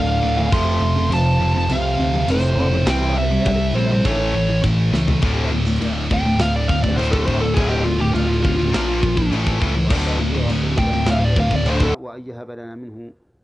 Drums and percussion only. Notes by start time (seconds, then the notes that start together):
0.52 kick, crash
1.12 crash
1.69 crash
2.28 crash
2.87 snare, crash
3.45 kick, crash
4.05 kick, crash
4.64 kick, crash
4.94 snare
5.08 floor tom
5.22 kick, china
5.82 china
6.11 kick
6.40 snare, china
6.69 kick
6.84 kick
6.99 china
7.13 kick
7.28 kick
7.57 kick, china
8.16 china
8.45 kick
8.74 snare, china
9.03 kick
9.17 kick
9.33 china
9.47 kick
9.62 kick
9.90 kick, china, crash
10.50 china
10.78 kick
11.07 snare, china
11.36 kick
11.51 kick
11.66 china
11.80 kick